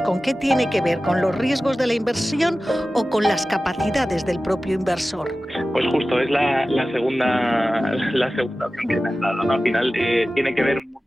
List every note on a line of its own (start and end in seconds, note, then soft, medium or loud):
0.00 0.47 C2 medium
0.00 0.19 G2 soft
0.00 0.75 C3 medium
0.00 1.06 D#3 medium
0.00 2.16 A#4 medium
0.00 1.06 D5 medium
0.00 0.48 F5 medium
0.50 2.10 G1 medium
0.50 1.04 D#5 medium
0.50 1.09 G5 loud
0.78 1.84 G2 medium
1.05 1.60 D#3 medium
1.05 1.57 D5 medium
1.05 1.56 F5 medium
1.35 2.13 C3 medium
1.62 2.14 D#3 medium
2.15 3.75 A1 medium
2.15 3.74 A2 medium
2.42 3.48 G3 medium
2.67 3.22 D#4 medium
2.67 3.20 C5 medium
2.67 3.19 D#5 medium
2.95 4.02 C4 medium
3.24 4.31 D#4 medium
3.24 3.75 D#5 medium
3.24 3.78 G5 loud
3.78 5.51 D#1 medium
3.78 5.51 D#2 medium
3.78 4.92 D#5 medium
3.78 4.92 G5 medium
4.06 5.22 G3 soft
4.35 4.95 D#4 medium
4.65 5.53 C4 soft
4.96 5.54 D#4 soft
5.24 5.52 A4 medium
5.55 7.21 F2 medium
5.55 5.81 A#3 medium
5.55 6.37 D#4 medium
5.55 5.82 G4 medium
5.82 6.38 C3 soft
5.82 6.64 A#3 medium
5.82 6.64 C4 medium
5.82 6.39 F4 medium
6.11 6.67 D#3 soft
6.40 7.22 C3 soft
6.40 6.69 F4 medium
6.68 7.22 D#3 soft
6.68 7.22 A#3 medium
6.68 7.21 C4 medium
6.68 7.21 F4 medium
7.24 7.78 G#2 medium
7.24 7.78 G3 medium
7.24 7.77 C4 medium
7.24 7.53 D#4 medium
7.51 7.77 D#3 soft
7.51 7.80 D4 medium
7.79 8.32 G#2 soft
7.79 8.05 D#3 soft
7.79 8.57 G3 soft
7.79 8.57 C4 medium
8.07 8.87 D#3 medium
8.34 8.87 G#2 soft
8.88 9.42 A#2 medium
8.88 9.14 F3 medium
8.88 9.42 A3 medium
8.88 9.42 D4 medium
9.16 9.70 F3 soft
9.42 9.99 A#2 medium
9.42 10.24 A3 medium
9.42 10.24 D4 medium
9.42 9.95 F4 medium
9.71 10.55 F3 medium
9.99 10.57 A#2 soft
9.99 10.26 F4 medium
10.27 10.58 F4 medium
10.58 10.80 D#2 medium
10.58 10.80 A#3 medium
10.58 10.80 D4 medium
10.58 10.80 G4 medium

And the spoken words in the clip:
¿Con qué tiene que ver? ¿Con los riesgos de la inversión o con las capacidades del propio inversor? Pues justo, es la, segunda la segunda opción que me has dado. ¿no? Al final eh, tiene que ver